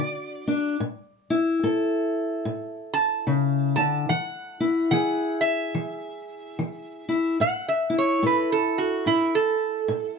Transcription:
Already playing: steel-string acoustic guitar D3 D4 F#4, resonator guitar played with a steel bar D5
0.48 steel-string acoustic guitar D4
0.80 steel-string acoustic guitar A2
1.30 steel-string acoustic guitar E4
1.63 steel-string acoustic guitar A2 A4
2.45 steel-string acoustic guitar A2
2.94 resonator guitar played with a steel bar A5
3.27 steel-string acoustic guitar C#3
3.76 steel-string acoustic guitar D3, resonator guitar played with a steel bar A5
4.09 steel-string acoustic guitar E3, resonator guitar played with a steel bar F#5
4.60 steel-string acoustic guitar E4
4.91 steel-string acoustic guitar E3 G#4, resonator guitar played with a steel bar F#5
5.41 resonator guitar played with a steel bar E5
5.75 steel-string acoustic guitar E3
6.59 steel-string acoustic guitar E3
7.09 steel-string acoustic guitar E4
7.40 steel-string acoustic guitar A2, resonator guitar played with a steel bar F#5
7.68 resonator guitar played with a steel bar E5
7.90 steel-string acoustic guitar E4
7.98 resonator guitar played with a steel bar C#5
8.23 steel-string acoustic guitar A2 A4, resonator guitar played with a steel bar B4
8.52 resonator guitar played with a steel bar A4
8.78 resonator guitar played with a steel bar F#4
9.06 steel-string acoustic guitar A2, resonator guitar played with a steel bar E4
9.35 resonator guitar played with a steel bar A4
9.88 steel-string acoustic guitar A2

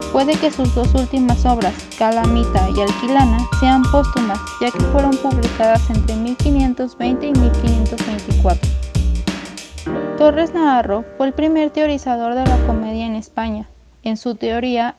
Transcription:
Already playing: upright piano D#3 G3 A#3 D4
0.01 closed hi-hat, sleigh bells
0.20 closed hi-hat
0.32 snare, closed hi-hat, sleigh bells
0.53 closed hi-hat
0.64 kick, closed hi-hat, sleigh bells
0.84 analog synth bass C2, kick, closed hi-hat
0.97 closed hi-hat, sleigh bells
1.17 closed hi-hat
1.29 analog synth bass A#1, kick, closed hi-hat, sleigh bells
1.49 closed hi-hat
1.62 snare, closed hi-hat, sleigh bells
1.79 closed hi-hat
1.92 closed hi-hat, sleigh bells
2.12 closed hi-hat
2.21 upright piano F3 G3, glockenspiel D6, kick, closed hi-hat
2.25 analog synth bass A#1, upright piano A#3, sleigh bells
2.29 upright piano D4
2.43 closed hi-hat
2.56 kick, closed hi-hat, sleigh bells
2.75 glockenspiel C6, closed hi-hat
2.87 glockenspiel A#5, snare, closed hi-hat, sleigh bells
3.08 closed hi-hat
3.19 analog synth bass A#1, glockenspiel A#5, kick, closed hi-hat, sleigh bells
3.39 closed hi-hat
3.52 glockenspiel F6, kick, closed hi-hat, sleigh bells
3.72 closed hi-hat
3.83 analog synth bass G1, glockenspiel D6, kick, closed hi-hat, sleigh bells
4.05 closed hi-hat
4.17 snare, closed hi-hat, sleigh bells
4.35 closed hi-hat
4.47 closed hi-hat, sleigh bells
4.67 closed hi-hat
4.74 upright piano F3 G3
4.80 analog synth bass A#1, upright piano A#3 C4, kick, closed hi-hat, sleigh bells
4.99 closed hi-hat
5.12 closed hi-hat, sleigh bells
5.31 kick, closed hi-hat
5.43 snare, closed hi-hat, sleigh bells
5.63 closed hi-hat
5.75 kick, closed hi-hat, sleigh bells
5.94 analog synth bass A#1, kick, closed hi-hat
6.08 closed hi-hat, sleigh bells
6.27 closed hi-hat
6.39 analog synth bass G1, kick, closed hi-hat, sleigh bells
6.60 closed hi-hat
7.01 upright piano F3 G3 A#3
7.05 upright piano D4
7.32 analog synth bass C2, upright piano D#3 G3, kick, closed hi-hat, sleigh bells
7.38 upright piano A#3 D4
7.54 closed hi-hat
7.67 kick, closed hi-hat, sleigh bells
7.86 closed hi-hat
7.98 snare, closed hi-hat, sleigh bells
8.19 closed hi-hat
8.30 analog synth bass C2, kick, closed hi-hat, sleigh bells
8.50 closed hi-hat
8.63 kick, closed hi-hat, sleigh bells
8.83 closed hi-hat
8.95 analog synth bass A#1, kick, closed hi-hat, sleigh bells
9.15 closed hi-hat
9.27 snare, closed hi-hat, sleigh bells
9.45 closed hi-hat
9.57 closed hi-hat, sleigh bells
9.78 closed hi-hat
9.86 upright piano D#3 G3
9.92 upright piano A#3 D4
12.46 analog synth bass C2, upright piano D#3 G3 A#3 D4, kick, snare, sleigh bells

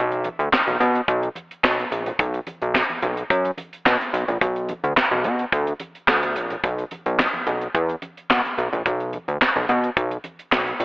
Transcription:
Already playing: analog synth bass B1
0.12 closed hi-hat, muted conga
0.24 closed hi-hat, high conga
0.39 analog synth bass D2, closed hi-hat
0.53 kick, snare, clap, muted conga
0.67 analog synth bass B1, closed hi-hat, high conga
0.80 analog synth bass B2, closed hi-hat, low conga
0.95 closed hi-hat
1.08 analog synth bass B1, kick, closed hi-hat
1.22 closed hi-hat, muted conga
1.35 closed hi-hat, high conga
1.51 closed hi-hat
1.64 analog synth bass B1, kick, snare, clap
1.79 closed hi-hat, muted conga
1.91 analog synth bass A#1, closed hi-hat
2.06 closed hi-hat, low conga
2.19 analog synth bass B1, kick, closed hi-hat, muted conga, low conga
2.34 closed hi-hat
2.47 closed hi-hat, high conga
2.62 analog synth bass B1, closed hi-hat
2.75 kick, snare, clap, muted conga
2.89 closed hi-hat, muted conga, high conga
3.02 analog synth bass B1, closed hi-hat, low conga
3.17 closed hi-hat
3.30 analog synth bass F#2, kick, closed hi-hat, muted conga
3.45 closed hi-hat, muted conga
3.57 closed hi-hat, high conga
3.73 closed hi-hat
3.85 analog synth bass B2, kick, snare, clap, muted conga
4.01 closed hi-hat, muted conga
4.13 analog synth bass B1, closed hi-hat
4.28 analog synth bass A#1, closed hi-hat, low conga
4.41 analog synth bass B1, kick, closed hi-hat, low conga
4.56 closed hi-hat
4.69 closed hi-hat, high conga
4.84 analog synth bass D2, closed hi-hat
4.97 kick, snare, clap
5.11 analog synth bass B1, closed hi-hat, muted conga, high conga
5.24 analog synth bass B2, closed hi-hat, low conga
5.39 closed hi-hat
5.52 analog synth bass D2, kick, closed hi-hat, muted conga
5.67 closed hi-hat, muted conga
5.80 closed hi-hat, high conga
5.95 closed hi-hat
6.07 analog synth bass D2, kick, snare, clap, muted conga
6.23 closed hi-hat, muted conga
6.36 analog synth bass A#1, closed hi-hat
6.50 closed hi-hat, low conga
6.64 analog synth bass B1, kick, closed hi-hat, muted conga, low conga
6.78 closed hi-hat
6.91 closed hi-hat, high conga
7.06 analog synth bass B1, closed hi-hat
7.19 kick, snare, clap, muted conga
7.33 closed hi-hat, muted conga, high conga
7.47 analog synth bass B1, closed hi-hat, low conga
7.61 closed hi-hat
7.75 analog synth bass E2, kick, closed hi-hat, muted conga
7.89 closed hi-hat, muted conga
8.02 closed hi-hat, high conga
8.17 closed hi-hat
8.30 analog synth bass B2, kick, snare, clap
8.45 closed hi-hat, muted conga
8.58 analog synth bass B1, closed hi-hat
8.72 analog synth bass A#1, closed hi-hat, low conga
8.86 analog synth bass B1, kick, closed hi-hat, muted conga, low conga
9.00 closed hi-hat
9.13 closed hi-hat, high conga
9.28 analog synth bass D2, closed hi-hat
9.41 kick, snare, clap
9.56 analog synth bass B1, closed hi-hat, high conga
9.69 analog synth bass B2, closed hi-hat, low conga
9.84 closed hi-hat
9.97 analog synth bass B1, kick, closed hi-hat
10.11 closed hi-hat, muted conga
10.24 closed hi-hat, high conga
10.39 closed hi-hat
10.52 analog synth bass B1, kick, snare, clap
10.67 closed hi-hat, muted conga
10.80 analog synth bass A#1, closed hi-hat

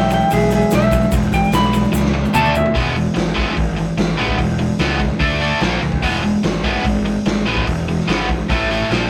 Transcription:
Already playing: picked electric bass B1, electric slide guitar E5 G5
0.10 overdriven electric guitar E3 G#3, electric slide guitar E5 G5, open hi-hat, shaker
0.21 shaker
0.31 picked electric bass B1, overdriven electric guitar E3 G#3, electric slide guitar G#4 E5, open hi-hat, shaker
0.40 shaker
0.50 overdriven electric guitar E3 G#3, open hi-hat, shaker
0.55 electric slide guitar G#4 E5
0.62 shaker
0.71 picked electric bass B1, overdriven electric guitar E3 G#3, snare, open hi-hat, shaker
0.75 electric slide guitar E5
0.81 shaker
0.91 overdriven electric guitar E3 G#3, kick, open hi-hat, shaker
1.02 shaker
1.12 picked electric bass E1, overdriven electric guitar E3 G#3, kick, open hi-hat, shaker
1.22 shaker
1.32 picked electric bass G#1, overdriven electric guitar E3 G#3, electric slide guitar G5, kick, open hi-hat, shaker
1.44 shaker
1.52 picked electric bass B1, overdriven electric guitar E3 G#3, electric slide guitar B5, snare, open hi-hat, shaker
1.73 overdriven electric guitar E3 G#3, open hi-hat, shaker
1.84 shaker
1.92 picked electric bass C#2, overdriven electric guitar E3 G#3, snare, shaker
2.06 snare
2.14 overdriven electric guitar E3 G#3
2.25 high tom, shaker
2.33 picked electric bass D2, overdriven electric guitar D3 A3 D4, electric slide guitar A5, mid tom, shaker
2.45 shaker
2.54 overdriven electric guitar D3 A3, electric slide guitar E5, floor tom, shaker
2.66 floor tom
2.74 picked electric bass E1, overdriven electric guitar E3 G#3 B3, kick, open hi-hat
2.95 overdriven electric guitar E3 G#3, open hi-hat
3.14 picked electric bass G#1, overdriven electric guitar E3 G#3, snare, open hi-hat
3.34 overdriven electric guitar E3 G#3 B3, kick, open hi-hat
3.54 picked electric bass G#1, overdriven electric guitar E3 G#3, kick, open hi-hat
3.77 overdriven electric guitar E3 G#3, open hi-hat
3.97 picked electric bass G#1, overdriven electric guitar E3 G#3, snare, open hi-hat
4.17 picked electric bass A1, overdriven electric guitar E3 G#3 B3, open hi-hat
4.29 kick
4.38 picked electric bass E1, overdriven electric guitar E3 G#3, kick, open hi-hat
4.59 overdriven electric guitar E3 G#3, open hi-hat
4.79 picked electric bass C#2, overdriven electric guitar E3 G#3 B3, snare, open hi-hat
4.99 overdriven electric guitar E3 G#3, kick, open hi-hat
5.19 picked electric bass D2, overdriven electric guitar D3 A3 D4, kick, open hi-hat
5.40 overdriven electric guitar D3 A3 D4, open hi-hat
5.61 picked electric bass A#1, overdriven electric guitar A#2 F3 A#3, snare, open hi-hat
5.81 picked electric bass D2, overdriven electric guitar A#2 F3, open hi-hat
5.92 kick
6.02 picked electric bass E1, overdriven electric guitar E3 G#3 B3, kick, open hi-hat
6.23 overdriven electric guitar E3 G#3, open hi-hat
6.43 picked electric bass G#1, overdriven electric guitar E3 G#3, snare, open hi-hat
6.64 overdriven electric guitar E3 G#3 B3, kick, open hi-hat
6.84 picked electric bass G#1, overdriven electric guitar E3 G#3, kick, open hi-hat
7.05 overdriven electric guitar E3 G#3, open hi-hat
7.25 picked electric bass G#1, overdriven electric guitar E3 G#3, snare, open hi-hat
7.46 picked electric bass A1, overdriven electric guitar E3 G#3 B3, open hi-hat
7.57 kick
7.67 picked electric bass E1, overdriven electric guitar E3 G#3, kick, open hi-hat
7.88 overdriven electric guitar E3 G#3, open hi-hat
8.00 snare
8.08 picked electric bass G#1, overdriven electric guitar E3 G#3 B3, snare, open hi-hat
8.29 overdriven electric guitar E3 G#3, kick, open hi-hat
8.49 picked electric bass A1, overdriven electric guitar A2 E3 A3, kick, open hi-hat
8.70 overdriven electric guitar A2 E3 A3, open hi-hat
8.90 picked electric bass A#1, overdriven electric guitar A#2 F3 A#3, snare, open hi-hat

